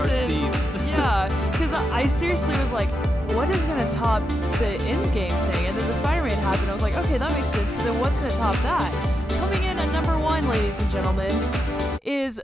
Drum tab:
HH |x-oxxxoxxxoxx-ox|xxo-xxoxxxoxxxox|x-oxxxoxxxoxx-ox|x-oxxxoxxxoxx-ox|
TB |----------------|----------------|xxxxxxxxxxxxxxxx|xxxxxxxxxxxxxxxx|
CP |----x-------x---|----x-------x---|----x-------x---|----x-------x---|
SD |r---------------|r---------------|r---------------|r---------------|
BD |o---o---o---o---|o---o-o-o---o---|o---o---o---o---|o---o-o-o---o---|

HH |x-oxxxoxxxoxx-ox|x-oxxxoxxxoxx-ox|
TB |xxxxxxxxxxxxxxxx|xxxxxxxxxxxxxxxx|
CP |----x-------x---|----x-x-----x---|
SD |r---------------|r---------r-----|
BD |o---o---o---o---|o---o-o-o---o---|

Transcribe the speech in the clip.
sense. yeah, because I seriously was like, what is gonna top the Endgame thing? And then the Spider Man happened. I was like, okay, that makes sense. But then what's gonna top that? Coming in at number one, ladies and gentlemen, is